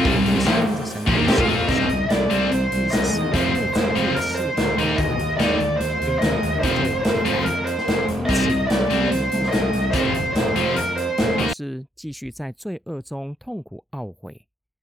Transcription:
<<
  \new Staff \with { instrumentName = "Lead electric guitar" } { \time 4/4 \key c \minor \tempo 4 = 145 r1 | ees''4 d''4 c''4 ees''4 | c''4 c''4 bes'8 c''4 r8 | ees''4 d''4 c''4 ees''4 |
c''4 c''4 bes'8 c''4 r8 | ees''4 d''4 c''4 ees''4 | c''4 c''4 bes'8 c''4 r8 | }
  \new Staff \with { instrumentName = "Tonewheel organ" } { \time 4/4 \key c \minor <c' g' d''>1 | r1 | r1 | r1 |
r1 | r1 | r1 | }
  \new Staff \with { instrumentName = "Distorted electric guitar" } { \clef bass \time 4/4 \key c \minor <c g>16 <c g>16 <c g>16 <c g>16 <bes, f>16 r4 r16 <bes, f>16 <ees bes>16 <c' g'>16 <bes f'>16 <f c' f'>8 | <c g c'>8 r4 <c g c'>8 r2 | <f, c f>8 r4 <f, c f>8 r4. <ees bes ees'>8 | r4 <ees bes ees'>8 r2 r8 |
<f, c f>8 r4 <f, c f>8 r2 | <c g c'>8 r4 <c g c'>8 r2 | <f, c f>8 r4 <f, c f>8 r4. <ees bes ees'>8 | }
  \new Staff \with { instrumentName = "Overdriven electric guitar" } { \clef bass \time 4/4 \key c \minor <c g>16 <c g>16 <c g>16 <c g>16 <bes, f>16 r4 r16 <bes, f>16 <ees bes>16 <c' g'>16 <bes f'>16 <f c' f'>8 | <c g c'>8 r4 <c g c'>8 r2 | <f, c f>8 r4 <f, c f>8 r4. <ees bes ees'>8 | r4 <ees bes ees'>8 r2 r8 |
<f, c f>8 r4 <f, c f>8 r2 | <c g c'>8 r4 <c g c'>8 r2 | <f, c f>8 r4 <f, c f>8 r4. <ees bes ees'>8 | }
  \new Staff \with { instrumentName = "Fingered electric bass" } { \clef bass \time 4/4 \key c \minor c,16 c,16 c,16 c,16 bes,,16 r4 r16 bes,,16 ees,16 c16 bes,16 f,8 | c,8 c,8 c,8 c,8 c,8 c,8 c,8 e,8 | f,,8 f,,8 f,,8 f,,8 f,4 d,8 ees,8 | ees,8 ees,8 ees,8 ees,8 ees,8 ees,8 ees,8 ees,8 |
f,,8 f,,8 f,,8 f,,8 f,4 f,,8 f,,8 | c,8 c,8 c,8 c,8 c,8 c,8 c,8 c,8 | f,,8 f,,8 f,,8 f,,8 f,4 f,,8 ees,8 | }
  \new DrumStaff \with { instrumentName = "Drums" } \drummode { \time 4/4 <hho bd>8 hho8 <hho sn>8 hho8 hho8 <hho bd>8 <hho sn>16 bd16 hho8 | <hh bd>16 sn16 hh8 <hh sn>8 hh8 hh8 hh8 <hh sn>8 hh8 | <hh bd>8 hh8 <hh sn>8 hh8 hh8 hh8 <hh sn>8 hh8 | <hh bd>8 hh8 <hh sn>8 hh8 hh8 hh8 <hh sn>8 hh8 |
<hh bd>8 hh8 <hh sn>8 hh8 hh8 hh16 sn16 <hh sn>8 hh8 | <hh bd>8 hh8 <hh sn>8 hh8 hh8 hh16 sn16 <hh sn>8 hh8 | <hh bd>8 hh8 <hh sn>8 hh8 hh8 hh8 <hh sn>8 hh8 | }
>>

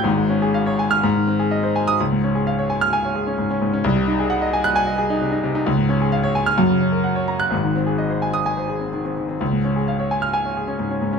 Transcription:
\new Staff \with { instrumentName = "Grand piano" } { \time 4/4 \key des \major \tempo 4 = 129 << { r4. r16 f'''16 r4. r16 ees'''16 | r4. r16 f'''8 r4. r16 | r4. r16 ges'''8 r4. r16 | r4. r16 f'''16 r4. r16 ges'''16 |
r4. r16 ees'''8 r4. r16 | r4. r16 f'''8 r4. r16 | } \\ { <aes,, aes,>16 aes16 des'16 aes'16 f''16 des''16 aes''8 aes,16 ees16 c'16 aes'16 ees''16 c''16 aes''8 | des,16 aes,16 des'16 aes'16 f''16 des''16 aes''8 aes''16 des''16 aes'16 des'16 aes,16 des'16 aes,16 des'16 | c,16 c16 ees'16 aes'16 ges''16 ees''16 aes''8 aes''16 ees''16 aes'16 ees'16 c16 ees'16 c16 ees'16 | des,16 aes,16 des'16 aes'16 f''16 des''16 aes''8 ges,16 des16 des'16 bes'16 ges''16 des''16 bes''8 |
<aes,, aes,>16 ees16 c'16 aes'16 ees''16 c''16 aes''8 aes''16 c''16 aes'16 c'16 ees16 c'16 ees16 c'16 | des,16 aes,16 des'16 aes'16 f''16 des''16 aes''8 aes''16 des''16 aes'16 des'16 aes,16 des'16 aes,16 des'16 | } >> }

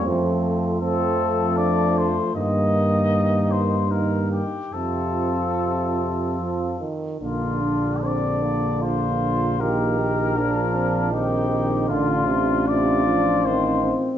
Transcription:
<<
  \new Staff \with { instrumentName = "Trumpet" } { \time 3/4 \key bes \major \tempo 4 = 77 r4 a'4 d''8 c''8 | ees''4. c''8 bes'8 g'8 | a'2~ a'8 r8 | f'4 d''4 c''4 |
bes'2 g'4 | f'4 d''4 c''8 r8 | }
  \new Staff \with { instrumentName = "Flugelhorn" } { \time 3/4 \key bes \major c'4 c'4 d'4 | ees'2 ees'8 r8 | f'2~ f'8 r8 | d'2 f'4 |
g'4 d'4 ees'4 | f'4 f'4. r8 | }
  \new Staff \with { instrumentName = "French horn" } { \time 3/4 \key bes \major a4 a2 | bes2 bes8 r8 | c'2~ c'8 r8 | bes8 d'8 c'8 bes4. |
bes8 ees'8 d'8 c'8 c'4 | d'2 c'8 c'8 | }
  \new Staff \with { instrumentName = "Euphonium" } { \clef bass \time 3/4 \key bes \major f4 f2 | ees2 ees8 r8 | c4 c4 f8 ees8 | d2. |
ees4 f4 ees8 ees8 | d8 c8 c8 f8 ees8 r8 | }
  \new Staff \with { instrumentName = "Bass trombone" } { \clef bass \time 3/4 \key bes \major f,2. | g,2~ g,8 r8 | f,2~ f,8 r8 | bes,,2.~ |
bes,,2. | a,,2~ a,,8 r8 | }
>>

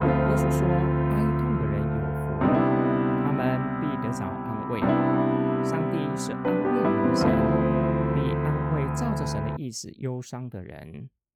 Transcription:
<<
  \new Staff \with { instrumentName = "Grand piano" } { \time 6/8 \key d \dorian \tempo 4. = 50 r2. | r2. | r2 <d' b'>16 <b g'>16 <g e'>16 <e c'>16~ | <e c'>16 r2 r8. | }
  \new Staff \with { instrumentName = "Grand piano" } { \time 6/8 \key d \dorian <d, f a c' f'>2. | <c g b d' ees' e'>2. | <c g b d' e'>2. | <d, f a c' e'>2. | }
>>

